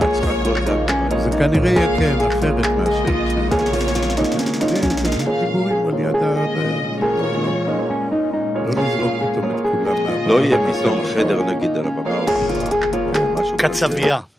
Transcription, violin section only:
0.01 0.85 C#5 loud
1.76 2.18 F5 loud
2.85 3.47 D#5 medium
3.51 4.35 C#5 loud
5.05 5.25 F5 medium
5.26 5.68 F5 loud
6.36 6.98 D#5 medium
7.02 7.85 C#5 loud
8.77 9.18 F5 loud
9.86 10.48 D#5 medium
10.52 11.36 C#5 loud
12.06 12.26 F5 medium

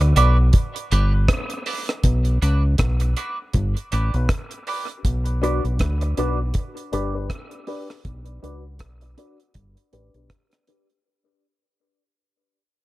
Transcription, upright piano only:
0.15 0.33 D4 medium
0.15 0.33 F#4 medium
0.15 0.33 B4 medium
0.91 1.08 D4 medium
0.91 1.08 G4 medium
0.91 1.08 B4 loud
1.13 1.25 D4 medium
1.13 1.25 G4 medium
1.13 1.26 B4 medium
1.66 1.83 D4 medium
1.66 1.84 G4 medium
1.66 1.84 B4 medium
2.41 2.58 D4 medium
2.41 2.59 F#4 medium
2.41 2.59 B4 medium
3.16 3.33 D4 medium
3.16 3.34 F#4 medium
3.16 3.34 B4 medium
3.91 4.09 D4 medium
3.91 4.09 G4 medium
3.91 4.09 B4 loud
4.13 4.26 D4 medium
4.13 4.26 G4 medium
4.13 4.26 B4 medium
4.67 4.84 D4 medium
4.67 4.84 G4 medium
4.67 4.84 B4 medium
5.41 5.59 D4 medium
5.41 5.59 F#4 medium
5.41 5.59 B4 medium
6.17 6.34 D4 medium
6.17 6.34 F#4 medium
6.17 6.35 B4 medium
6.92 7.09 D4 medium
6.92 7.10 G4 medium
6.92 7.10 B4 loud
7.14 7.26 D4 medium
7.14 7.26 G4 medium
7.14 7.27 B4 medium
7.67 7.84 D4 medium
7.67 7.85 G4 medium
7.67 7.85 B4 medium
8.42 8.59 D4 medium
8.42 8.60 F#4 medium
8.42 8.60 B4 medium
9.17 9.34 D4 medium
9.17 9.35 F#4 medium
9.17 9.35 B4 medium
9.92 10.10 D4 medium
9.92 10.10 G4 medium
9.92 10.10 B4 loud
10.14 10.27 D4 medium
10.14 10.27 G4 medium
10.14 10.27 B4 medium
10.67 10.85 D4 medium
10.67 10.85 G4 medium
10.67 10.85 B4 loud

